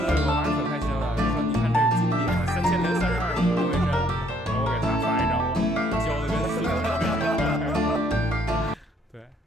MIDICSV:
0, 0, Header, 1, 6, 480
1, 0, Start_track
1, 0, Tempo, 364964
1, 109, Time_signature, 4, 2, 24, 8
1, 11492, End_track
2, 0, Start_track
2, 0, Title_t, "Mandolin"
2, 0, Program_c, 0, 25
2, 112, Note_on_c, 0, 77, 92
2, 366, Note_off_c, 0, 77, 0
2, 369, Note_on_c, 0, 69, 90
2, 500, Note_off_c, 0, 69, 0
2, 2295, Note_on_c, 0, 81, 102
2, 2504, Note_off_c, 0, 81, 0
2, 2512, Note_on_c, 0, 79, 73
2, 2766, Note_off_c, 0, 79, 0
2, 2783, Note_on_c, 0, 76, 84
2, 2989, Note_off_c, 0, 76, 0
2, 2995, Note_on_c, 0, 77, 77
2, 3248, Note_off_c, 0, 77, 0
2, 3258, Note_on_c, 0, 79, 98
2, 3466, Note_off_c, 0, 79, 0
2, 3472, Note_on_c, 0, 82, 101
2, 3726, Note_off_c, 0, 82, 0
2, 3738, Note_on_c, 0, 79, 92
2, 3946, Note_off_c, 0, 79, 0
2, 3957, Note_on_c, 0, 77, 86
2, 4207, Note_off_c, 0, 77, 0
2, 4212, Note_on_c, 0, 76, 88
2, 4420, Note_on_c, 0, 74, 75
2, 4423, Note_off_c, 0, 76, 0
2, 4680, Note_off_c, 0, 74, 0
2, 4691, Note_on_c, 0, 72, 84
2, 4902, Note_off_c, 0, 72, 0
2, 4912, Note_on_c, 0, 74, 97
2, 5159, Note_off_c, 0, 74, 0
2, 5164, Note_on_c, 0, 70, 102
2, 5371, Note_off_c, 0, 70, 0
2, 5377, Note_on_c, 0, 69, 79
2, 5627, Note_off_c, 0, 69, 0
2, 5632, Note_on_c, 0, 72, 85
2, 5853, Note_off_c, 0, 72, 0
2, 5867, Note_on_c, 0, 73, 84
2, 6124, Note_off_c, 0, 73, 0
2, 6130, Note_on_c, 0, 70, 91
2, 6342, Note_off_c, 0, 70, 0
2, 6351, Note_on_c, 0, 69, 69
2, 6586, Note_off_c, 0, 69, 0
2, 6602, Note_on_c, 0, 69, 87
2, 7255, Note_off_c, 0, 69, 0
2, 7577, Note_on_c, 0, 77, 90
2, 7785, Note_off_c, 0, 77, 0
2, 7806, Note_on_c, 0, 76, 84
2, 8245, Note_off_c, 0, 76, 0
2, 8264, Note_on_c, 0, 73, 51
2, 8713, Note_off_c, 0, 73, 0
2, 8734, Note_on_c, 0, 77, 99
2, 8994, Note_off_c, 0, 77, 0
2, 8999, Note_on_c, 0, 76, 100
2, 9452, Note_off_c, 0, 76, 0
2, 9478, Note_on_c, 0, 79, 99
2, 9696, Note_off_c, 0, 79, 0
2, 9710, Note_on_c, 0, 77, 80
2, 10156, Note_off_c, 0, 77, 0
2, 10196, Note_on_c, 0, 74, 63
2, 10640, Note_off_c, 0, 74, 0
2, 10670, Note_on_c, 0, 79, 102
2, 10925, Note_off_c, 0, 79, 0
2, 10933, Note_on_c, 0, 77, 91
2, 11379, Note_off_c, 0, 77, 0
2, 11492, End_track
3, 0, Start_track
3, 0, Title_t, "Mandolin"
3, 0, Program_c, 1, 25
3, 577, Note_on_c, 1, 57, 80
3, 580, Note_on_c, 1, 65, 86
3, 584, Note_on_c, 1, 74, 92
3, 590, Note_on_c, 1, 81, 95
3, 713, Note_off_c, 1, 57, 0
3, 715, Note_off_c, 1, 65, 0
3, 717, Note_off_c, 1, 74, 0
3, 720, Note_off_c, 1, 81, 0
3, 1541, Note_on_c, 1, 57, 89
3, 1547, Note_on_c, 1, 65, 77
3, 1553, Note_on_c, 1, 74, 88
3, 1556, Note_on_c, 1, 81, 100
3, 1676, Note_off_c, 1, 57, 0
3, 1678, Note_off_c, 1, 65, 0
3, 1681, Note_off_c, 1, 74, 0
3, 1683, Note_off_c, 1, 81, 0
3, 10180, Note_on_c, 1, 57, 80
3, 10183, Note_on_c, 1, 65, 91
3, 10188, Note_on_c, 1, 74, 85
3, 10196, Note_on_c, 1, 81, 84
3, 10315, Note_off_c, 1, 57, 0
3, 10317, Note_off_c, 1, 65, 0
3, 10319, Note_off_c, 1, 74, 0
3, 10323, Note_off_c, 1, 81, 0
3, 11140, Note_on_c, 1, 57, 91
3, 11146, Note_on_c, 1, 65, 84
3, 11152, Note_on_c, 1, 74, 101
3, 11156, Note_on_c, 1, 81, 90
3, 11275, Note_off_c, 1, 57, 0
3, 11278, Note_off_c, 1, 65, 0
3, 11281, Note_off_c, 1, 74, 0
3, 11283, Note_off_c, 1, 81, 0
3, 11492, End_track
4, 0, Start_track
4, 0, Title_t, "Five-string banjo"
4, 0, Program_c, 2, 105
4, 106, Note_on_c, 2, 55, 83
4, 219, Note_off_c, 2, 55, 0
4, 219, Note_on_c, 2, 57, 81
4, 375, Note_on_c, 2, 62, 58
4, 580, Note_off_c, 2, 62, 0
4, 591, Note_off_c, 2, 57, 0
4, 595, Note_on_c, 2, 62, 56
4, 864, Note_on_c, 2, 67, 59
4, 1072, Note_on_c, 2, 57, 68
4, 1283, Note_off_c, 2, 62, 0
4, 1335, Note_on_c, 2, 62, 59
4, 1512, Note_off_c, 2, 67, 0
4, 1559, Note_on_c, 2, 67, 54
4, 1761, Note_off_c, 2, 57, 0
4, 1802, Note_off_c, 2, 62, 0
4, 1817, Note_on_c, 2, 62, 56
4, 2032, Note_off_c, 2, 62, 0
4, 2034, Note_off_c, 2, 67, 0
4, 2035, Note_on_c, 2, 58, 81
4, 2302, Note_on_c, 2, 62, 53
4, 2515, Note_off_c, 2, 58, 0
4, 2520, Note_on_c, 2, 58, 57
4, 2783, Note_on_c, 2, 67, 57
4, 3000, Note_off_c, 2, 62, 0
4, 3000, Note_on_c, 2, 62, 66
4, 3206, Note_off_c, 2, 58, 0
4, 3247, Note_off_c, 2, 67, 0
4, 3262, Note_on_c, 2, 67, 62
4, 3464, Note_off_c, 2, 62, 0
4, 3480, Note_on_c, 2, 62, 54
4, 3737, Note_on_c, 2, 58, 58
4, 3911, Note_off_c, 2, 67, 0
4, 3943, Note_off_c, 2, 62, 0
4, 3958, Note_on_c, 2, 62, 69
4, 4224, Note_on_c, 2, 67, 58
4, 4389, Note_off_c, 2, 58, 0
4, 4420, Note_off_c, 2, 62, 0
4, 4435, Note_on_c, 2, 62, 54
4, 4683, Note_off_c, 2, 67, 0
4, 4699, Note_on_c, 2, 67, 55
4, 4895, Note_off_c, 2, 62, 0
4, 4911, Note_on_c, 2, 62, 68
4, 5169, Note_on_c, 2, 58, 63
4, 5349, Note_off_c, 2, 67, 0
4, 5387, Note_on_c, 2, 67, 62
4, 5601, Note_off_c, 2, 62, 0
4, 5653, Note_on_c, 2, 62, 57
4, 5824, Note_off_c, 2, 58, 0
4, 5869, Note_off_c, 2, 67, 0
4, 5869, Note_on_c, 2, 52, 70
4, 5870, Note_off_c, 2, 62, 0
4, 6136, Note_on_c, 2, 61, 56
4, 6353, Note_on_c, 2, 64, 59
4, 6618, Note_on_c, 2, 67, 62
4, 6817, Note_off_c, 2, 64, 0
4, 6833, Note_on_c, 2, 64, 61
4, 7084, Note_off_c, 2, 67, 0
4, 7099, Note_on_c, 2, 67, 56
4, 7139, Note_off_c, 2, 61, 0
4, 7293, Note_off_c, 2, 64, 0
4, 7309, Note_on_c, 2, 64, 54
4, 7564, Note_off_c, 2, 67, 0
4, 7579, Note_on_c, 2, 67, 62
4, 7710, Note_off_c, 2, 52, 0
4, 7792, Note_on_c, 2, 57, 84
4, 8000, Note_off_c, 2, 64, 0
4, 8230, Note_off_c, 2, 67, 0
4, 8269, Note_off_c, 2, 57, 0
4, 8275, Note_on_c, 2, 57, 60
4, 8536, Note_on_c, 2, 67, 60
4, 8759, Note_on_c, 2, 61, 65
4, 9005, Note_off_c, 2, 67, 0
4, 9021, Note_on_c, 2, 67, 62
4, 9060, Note_off_c, 2, 57, 0
4, 9236, Note_on_c, 2, 64, 55
4, 9445, Note_off_c, 2, 61, 0
4, 9500, Note_on_c, 2, 57, 59
4, 9670, Note_off_c, 2, 67, 0
4, 9713, Note_off_c, 2, 64, 0
4, 9714, Note_on_c, 2, 50, 68
4, 10191, Note_on_c, 2, 62, 57
4, 10458, Note_on_c, 2, 67, 60
4, 10498, Note_off_c, 2, 57, 0
4, 10654, Note_off_c, 2, 62, 0
4, 10670, Note_on_c, 2, 62, 63
4, 10918, Note_off_c, 2, 67, 0
4, 10933, Note_on_c, 2, 67, 63
4, 11141, Note_off_c, 2, 62, 0
4, 11156, Note_on_c, 2, 62, 58
4, 11402, Note_off_c, 2, 67, 0
4, 11418, Note_on_c, 2, 67, 61
4, 11492, Note_off_c, 2, 50, 0
4, 11492, Note_off_c, 2, 62, 0
4, 11492, Note_off_c, 2, 67, 0
4, 11492, End_track
5, 0, Start_track
5, 0, Title_t, "Steel-string acoustic guitar"
5, 0, Program_c, 3, 25
5, 115, Note_on_c, 3, 50, 104
5, 568, Note_off_c, 3, 50, 0
5, 584, Note_on_c, 3, 50, 91
5, 594, Note_on_c, 3, 57, 87
5, 602, Note_on_c, 3, 62, 91
5, 609, Note_on_c, 3, 65, 104
5, 839, Note_off_c, 3, 50, 0
5, 839, Note_off_c, 3, 65, 0
5, 844, Note_off_c, 3, 57, 0
5, 848, Note_off_c, 3, 62, 0
5, 855, Note_on_c, 3, 65, 56
5, 880, Note_on_c, 3, 62, 43
5, 1062, Note_off_c, 3, 65, 0
5, 1072, Note_on_c, 3, 45, 85
5, 1074, Note_off_c, 3, 62, 0
5, 1538, Note_on_c, 3, 50, 82
5, 1549, Note_on_c, 3, 57, 93
5, 1557, Note_on_c, 3, 62, 92
5, 1565, Note_on_c, 3, 65, 97
5, 1782, Note_off_c, 3, 65, 0
5, 1796, Note_off_c, 3, 50, 0
5, 1797, Note_on_c, 3, 65, 58
5, 1802, Note_off_c, 3, 57, 0
5, 1806, Note_off_c, 3, 62, 0
5, 1824, Note_on_c, 3, 62, 49
5, 1988, Note_off_c, 3, 45, 0
5, 2013, Note_off_c, 3, 65, 0
5, 2026, Note_off_c, 3, 62, 0
5, 2027, Note_on_c, 3, 46, 97
5, 2510, Note_on_c, 3, 53, 86
5, 2515, Note_on_c, 3, 58, 93
5, 2525, Note_on_c, 3, 62, 96
5, 2532, Note_on_c, 3, 65, 89
5, 2751, Note_off_c, 3, 65, 0
5, 2762, Note_off_c, 3, 53, 0
5, 2765, Note_off_c, 3, 58, 0
5, 2766, Note_on_c, 3, 65, 61
5, 2770, Note_off_c, 3, 62, 0
5, 2796, Note_on_c, 3, 62, 49
5, 2945, Note_off_c, 3, 46, 0
5, 2978, Note_off_c, 3, 65, 0
5, 2992, Note_off_c, 3, 62, 0
5, 2995, Note_on_c, 3, 41, 79
5, 3465, Note_on_c, 3, 53, 93
5, 3472, Note_on_c, 3, 58, 90
5, 3478, Note_on_c, 3, 62, 81
5, 3486, Note_on_c, 3, 65, 97
5, 3909, Note_off_c, 3, 41, 0
5, 3925, Note_off_c, 3, 53, 0
5, 3929, Note_off_c, 3, 58, 0
5, 3932, Note_off_c, 3, 62, 0
5, 3936, Note_off_c, 3, 65, 0
5, 3950, Note_on_c, 3, 46, 97
5, 4423, Note_on_c, 3, 53, 93
5, 4430, Note_on_c, 3, 58, 88
5, 4437, Note_on_c, 3, 62, 91
5, 4444, Note_on_c, 3, 65, 101
5, 4668, Note_off_c, 3, 65, 0
5, 4679, Note_off_c, 3, 53, 0
5, 4683, Note_off_c, 3, 58, 0
5, 4683, Note_on_c, 3, 65, 59
5, 4686, Note_off_c, 3, 62, 0
5, 4709, Note_on_c, 3, 62, 51
5, 4867, Note_off_c, 3, 46, 0
5, 4896, Note_off_c, 3, 65, 0
5, 4905, Note_on_c, 3, 41, 90
5, 4909, Note_off_c, 3, 62, 0
5, 5366, Note_off_c, 3, 41, 0
5, 5378, Note_on_c, 3, 46, 85
5, 5842, Note_off_c, 3, 46, 0
5, 5866, Note_on_c, 3, 45, 106
5, 6339, Note_on_c, 3, 52, 83
5, 6348, Note_on_c, 3, 57, 90
5, 6358, Note_on_c, 3, 61, 98
5, 6364, Note_on_c, 3, 64, 85
5, 6588, Note_off_c, 3, 64, 0
5, 6597, Note_off_c, 3, 52, 0
5, 6602, Note_off_c, 3, 57, 0
5, 6604, Note_on_c, 3, 64, 56
5, 6607, Note_off_c, 3, 61, 0
5, 6630, Note_on_c, 3, 61, 56
5, 6785, Note_off_c, 3, 45, 0
5, 6817, Note_off_c, 3, 64, 0
5, 6823, Note_on_c, 3, 40, 87
5, 6829, Note_off_c, 3, 61, 0
5, 7296, Note_on_c, 3, 52, 96
5, 7308, Note_on_c, 3, 57, 93
5, 7313, Note_on_c, 3, 61, 91
5, 7322, Note_on_c, 3, 64, 109
5, 7743, Note_off_c, 3, 40, 0
5, 7761, Note_off_c, 3, 52, 0
5, 7767, Note_off_c, 3, 57, 0
5, 7770, Note_off_c, 3, 61, 0
5, 7775, Note_off_c, 3, 64, 0
5, 7778, Note_on_c, 3, 45, 102
5, 8256, Note_on_c, 3, 52, 87
5, 8267, Note_on_c, 3, 57, 88
5, 8272, Note_on_c, 3, 61, 94
5, 8281, Note_on_c, 3, 64, 94
5, 8701, Note_off_c, 3, 45, 0
5, 8721, Note_off_c, 3, 52, 0
5, 8727, Note_off_c, 3, 57, 0
5, 8729, Note_off_c, 3, 61, 0
5, 8734, Note_off_c, 3, 64, 0
5, 8742, Note_on_c, 3, 40, 85
5, 9214, Note_on_c, 3, 52, 84
5, 9222, Note_on_c, 3, 57, 93
5, 9229, Note_on_c, 3, 61, 96
5, 9239, Note_on_c, 3, 64, 95
5, 9662, Note_off_c, 3, 40, 0
5, 9680, Note_off_c, 3, 52, 0
5, 9684, Note_off_c, 3, 57, 0
5, 9688, Note_off_c, 3, 61, 0
5, 9693, Note_off_c, 3, 64, 0
5, 9709, Note_on_c, 3, 50, 99
5, 10170, Note_off_c, 3, 50, 0
5, 10186, Note_on_c, 3, 50, 92
5, 10191, Note_on_c, 3, 57, 94
5, 10199, Note_on_c, 3, 62, 96
5, 10203, Note_on_c, 3, 65, 97
5, 10436, Note_off_c, 3, 65, 0
5, 10440, Note_off_c, 3, 50, 0
5, 10443, Note_off_c, 3, 57, 0
5, 10447, Note_off_c, 3, 62, 0
5, 10452, Note_on_c, 3, 65, 61
5, 10475, Note_on_c, 3, 62, 49
5, 10660, Note_off_c, 3, 65, 0
5, 10660, Note_on_c, 3, 45, 90
5, 10672, Note_off_c, 3, 62, 0
5, 11145, Note_on_c, 3, 50, 84
5, 11155, Note_on_c, 3, 57, 92
5, 11160, Note_on_c, 3, 62, 93
5, 11165, Note_on_c, 3, 65, 92
5, 11492, Note_off_c, 3, 45, 0
5, 11492, Note_off_c, 3, 50, 0
5, 11492, Note_off_c, 3, 57, 0
5, 11492, Note_off_c, 3, 62, 0
5, 11492, Note_off_c, 3, 65, 0
5, 11492, End_track
6, 0, Start_track
6, 0, Title_t, "Upright bass"
6, 0, Program_c, 4, 32
6, 105, Note_on_c, 4, 38, 89
6, 765, Note_off_c, 4, 38, 0
6, 1071, Note_on_c, 4, 33, 88
6, 1729, Note_off_c, 4, 33, 0
6, 2025, Note_on_c, 4, 34, 96
6, 2685, Note_off_c, 4, 34, 0
6, 2981, Note_on_c, 4, 29, 92
6, 3642, Note_off_c, 4, 29, 0
6, 3945, Note_on_c, 4, 34, 82
6, 4605, Note_off_c, 4, 34, 0
6, 4907, Note_on_c, 4, 29, 88
6, 5566, Note_off_c, 4, 29, 0
6, 5864, Note_on_c, 4, 33, 91
6, 6524, Note_off_c, 4, 33, 0
6, 6825, Note_on_c, 4, 28, 90
6, 7485, Note_off_c, 4, 28, 0
6, 7783, Note_on_c, 4, 33, 93
6, 8444, Note_off_c, 4, 33, 0
6, 8746, Note_on_c, 4, 28, 84
6, 9406, Note_off_c, 4, 28, 0
6, 9705, Note_on_c, 4, 38, 96
6, 10365, Note_off_c, 4, 38, 0
6, 10667, Note_on_c, 4, 33, 97
6, 11326, Note_off_c, 4, 33, 0
6, 11492, End_track
0, 0, End_of_file